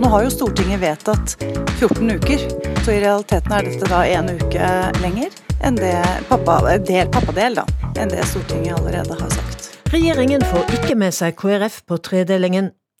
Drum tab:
HH |xxxxxxxxxxxxxxxx|x-xxx-xxx-xxx-xx|x-xxx-xxx-xxx-xx|x-xxx-xxx-xxx-xx|
CP |----x-------x---|----x-------x---|----x-------x---|----x-------x---|
SD |----o-------o---|----o-------o---|----o-------o---|----o-------o---|
BD |o---o---o---o---|o---o---o---o---|o---o---o---o---|o---o---o---o---|

HH |xxxxxxxxxxxxxxxx|
CP |----x-----------|
SD |----o-------oooo|
BD |o---o---o---o---|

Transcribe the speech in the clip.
Nå har jo Stortinget vedtatt 14 uker. Så i realiteten er dette da en uke lenger enn det pappa, del, pappadel, da enn det Stortinget allerede har sagt. Regjeringen får ikke med seg KrF på tredelingen.